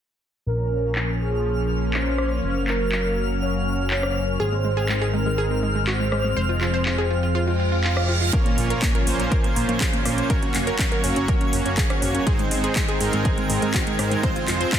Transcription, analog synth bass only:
0.46 2.41 A#1 medium
2.43 4.37 F#1 medium
4.40 6.34 G#1 medium
6.37 8.31 F1 medium
8.58 8.75 A#1 loud
9.07 9.16 A#1 medium
9.20 9.36 A#1 medium
9.56 9.65 A#1 loud
9.69 9.86 A#1 medium
10.05 10.23 A#1 medium
10.55 10.72 F#1 medium
11.04 11.12 F#1 loud
11.16 11.33 F#1 medium
11.53 11.62 F#1 medium
11.65 11.82 F#1 medium
12.02 12.19 F#1 medium
12.51 12.68 G#1 medium
13.00 13.09 G#1 medium
13.13 13.30 G#1 medium
13.50 13.58 G#1 loud
13.62 13.79 G#1 medium
13.99 14.16 G#1 medium
14.48 14.65 F1 medium

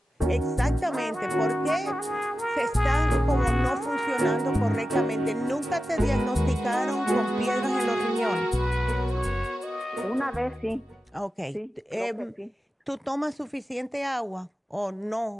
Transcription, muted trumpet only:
0.95 1.16 D#4 medium
1.14 1.67 F#4 medium
1.67 1.76 F#4 medium
1.86 1.94 G#4 medium
1.93 2.01 F#4 medium
1.99 2.40 G#4 loud
2.39 2.75 A#4 loud
2.75 3.32 G#4 loud
3.30 3.85 F#4 loud
3.84 4.56 A#4 medium
6.73 6.91 D#4 medium
6.93 7.41 F#4 medium
7.45 7.67 F#4 medium
7.66 8.19 G#4 loud
8.18 8.55 A#4 medium
8.54 9.12 B4 loud
9.11 9.65 C#5 loud
9.63 10.35 D#5 loud

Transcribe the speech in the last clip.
Exactamente. ¿Por qué se están como no funcionando correctamente? ¿Nunca te diagnosticaron con piedras en los riñones? Una vez sí. Ok. Sí, Em, sí. ¿Tú tomas suficiente agua o no?